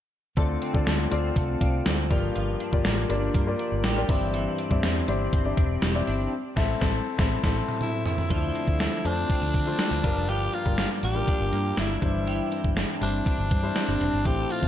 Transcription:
0.37 D2 D3 A3 C4 F4 A4 D5, kick, closed hi-hat
0.62 C4, closed hi-hat
0.73 D3 C4 F4 A4 D5, kick
0.86 D2 A3, snare, closed hi-hat
1.11 D2 C4 F4 A4 D5, closed hi-hat
1.36 C2 A3 A5, kick, closed hi-hat
1.61 C2 C4 D5 F5, kick, closed hi-hat
1.86 D2 F4 A4 C5, snare, closed hi-hat
2.10 G1 G2 F3 A#3 F4 G4 D5, kick, open hi-hat
2.35 G1 F3, closed hi-hat
2.60 D4, closed hi-hat
2.72 G1 A#3 F4 G4 D5, kick
2.85 A1 A#3, snare, closed hi-hat
3.09 G1 A#3 D4 F4 G4 D5, closed hi-hat
3.34 G2 A#3, kick, closed hi-hat
3.47 A#3 F4 G4 D5
3.59 D4, closed hi-hat
3.72 G1
3.84 A1 G4, snare, closed hi-hat
3.96 A#3 F4 G4 D5
4.09 G1 G2 E3 C4 E4 G4 D5, kick, open hi-hat
4.34 E3, closed hi-hat
4.58 D4, closed hi-hat
4.70 G2 C4 E4 G4 D5, kick
4.83 E2 C4, snare, closed hi-hat
5.07 G1 C4 D4 E4 G4 D5, closed hi-hat
5.33 G1 C4, kick, closed hi-hat
5.44 C4 E4 G4 D5
5.57 E1 D4, kick, closed hi-hat
5.82 E1 G4, snare, closed hi-hat
5.94 C4 E4 G4 D5
6.07 G1 D4, open hi-hat
6.56 A1 C4 E4 A4 E5, kick, snare, crash
6.81 A1 C4 E4 A4 E5, kick, snare
7.18 A1 C4 E4 A4 E5, kick, snare
7.43 A1 C4 E4 A4 E5, kick, snare, crash
7.68 mid tom
7.81 E4, mid tom
8.06 E4, floor tom
8.18 floor tom
8.30 D2 D3 F3 A3 D4 A4 C5, kick, closed hi-hat
8.55 C4, closed hi-hat
8.67 D2, kick
8.80 D4, snare, closed hi-hat
9.04 F2 A3 C4 D4 F4 C5, closed hi-hat
9.29 C4, kick, closed hi-hat
9.42 D2 D4
9.54 D3 C4, kick, closed hi-hat
9.66 A3 D4 F4 C5
9.79 C4, snare, closed hi-hat
9.91 D2 D4
10.03 G1 G2 F3 G3 D4 F4 A#4, kick, closed hi-hat
10.16 F1
10.29 G1 F3 G4, closed hi-hat
10.53 A#3 F4, closed hi-hat
10.65 G1 G3 D4 F4 A#4, kick
10.78 D4 F4, snare, closed hi-hat
11.03 A1 A#3 G4, closed hi-hat
11.15 G3 D4 F4 A#4
11.28 D4, kick, closed hi-hat
11.40 G1
11.52 G2 A#3, closed hi-hat
11.77 G1 D4 E4, snare, closed hi-hat
12.02 G1 G2 E3 G3 D4 E4 C5, kick, closed hi-hat
12.27 E3 G4, closed hi-hat
12.52 C4, closed hi-hat
12.64 G1, kick
12.77 D4, snare, closed hi-hat
13.01 G1 G3 C4 D4 E4 C5, closed hi-hat
13.26 D4, kick, closed hi-hat
13.38 G1
13.51 G2 C4, kick, closed hi-hat
13.63 G3 D4 E4 C5
13.76 D4, snare, closed hi-hat
13.88 G1
14.01 F1 C4, closed hi-hat
14.13 G1
14.25 A1 A2 E3 A3 C4 E4 G4 A4 C5, kick, closed hi-hat
14.50 C4 F4, closed hi-hat
14.62 A1 A3 C4 E4 C5, kick

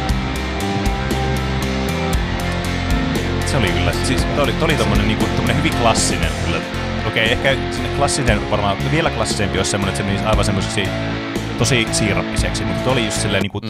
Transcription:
Already playing: C4 G4
0.09 C2 C3 D#3 G3 C4 G4, kick, ride
0.34 C2 G3 C4 G4, ride
0.60 G2 D#3 G3 C4 G4, ride
0.84 C2 G3 C4 G4, kick, ride
1.10 C2 C3 D#3 G3 C4 G4, snare, ride
1.35 G3 C4 G4, ride
1.61 C2 D#3 G3 C4 G4, ride
1.88 E2 G3 C4 G4, ride
2.13 F1 F3 A3 C4 F4, kick, ride
2.39 F1 A3 C4 F4, ride
2.64 F1 F3 A3 C4 F4, ride
2.89 D#2 A3 C4 F4, kick, ride
3.15 F1 F3 A3 C4 F4, snare, ride
3.40 A3 C4 F4, ride
3.66 F1 F3 A3 C4 F4, ride
3.92 F1 A3 C4 F4, ride
4.18 F1 F3 A3 C4 F4, kick, ride
4.43 F1 A3 C4 F4, ride
4.68 C2 F3 A3 C4, ride
4.73 F4
4.95 F1 A3 C4 F4, kick, ride
5.20 F1 F3 A3 C4 F4, snare, ride
5.46 A3 C4 F4, ride
5.71 F1 F3 A3 C4 F4, ride
5.96 F1 A3 C4 F4, snare
6.10 snare
6.22 F1 F3 A3 C4 F4, kick, crash
6.47 A3 C4 F4
6.62 snare
6.73 F1 F3 A3 C4 F4, crash
6.99 A3 C4 F4
7.25 F1, snare, crash
7.50 F1 A3 C4 F4
7.76 F1 F3 A3 C4 F4, crash
8.27 C#2 C#3 G#3 C#4 F4, kick, crash
8.53 C#2 G#3 C#4 F4
8.79 C#2 C#3 G#3 C#4 F4, crash
9.05 C#2 G#3 C#4 F4
9.30 C#2, snare, crash
9.56 G#3 C#4 F4
9.82 C#2 C#3 G#3 C#4 F4, crash
10.08 A#1
10.33 A1 A2 E3 A3 C#4 E4, kick, crash
10.59 A3 C#4 E4
10.84 A1 E3 A3 C#4 E4, crash
11.12 A3 C#4 E4
11.35 A1, snare, crash
11.61 A1 A3 C#4 E4
11.86 A1 E3 A3 C#4 E4, crash
12.38 A1 A2 E3 A3 C#4 E4, kick, crash
12.64 A1 A3 C#4 E4
12.77 snare
12.89 A1 E3 A3 C#4 E4, crash
13.16 A1 A3 C#4 E4

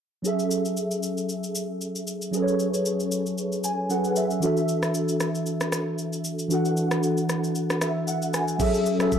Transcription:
0.22 F#3 C#4 G#4, shaker
0.26 A4 E5
0.39 shaker
0.51 shaker
0.65 shaker
0.77 shaker
0.91 shaker
1.03 shaker
1.17 shaker
1.29 shaker
1.44 shaker
1.55 shaker
1.81 shaker
1.96 shaker
2.07 shaker
2.22 shaker
2.31 F#3 C#4 G#4, shaker
2.35 A4 B4
2.42 C#5
2.48 shaker
2.59 shaker
2.74 shaker
2.86 shaker
3.00 shaker
3.12 shaker
3.26 shaker
3.38 shaker
3.52 shaker
3.64 G#5, shaker
3.89 F#3 C#4 G#4 A4 B4 F#5, shaker
4.04 shaker
4.16 E5, shaker
4.31 shaker
4.40 E3 D4 F#4 A4, shaker
4.45 E5
4.57 shaker
4.68 shaker
4.83 cross-stick, shaker
4.94 shaker
5.09 shaker
5.20 cross-stick, shaker
5.35 shaker
5.46 shaker
5.61 cross-stick, shaker
5.72 cross-stick, shaker
5.98 shaker
6.13 shaker
6.24 shaker
6.39 shaker
6.48 E3 D4 F#4, shaker
6.52 A4 F#5
6.65 shaker
6.77 shaker
6.91 cross-stick, shaker
7.03 shaker
7.17 shaker
7.29 cross-stick, shaker
7.44 shaker
7.55 shaker
7.70 cross-stick, shaker
7.81 E5, cross-stick, shaker
8.08 F#5, shaker
8.22 shaker
8.33 G#5, cross-stick, shaker
8.48 shaker
8.58 F#3 C#4 G#4 A4 E5, kick, crash, shaker
8.74 shaker
8.86 shaker
8.98 F#3 C#4 G#4 A4 E5, cross-stick, shaker
9.12 kick, shaker

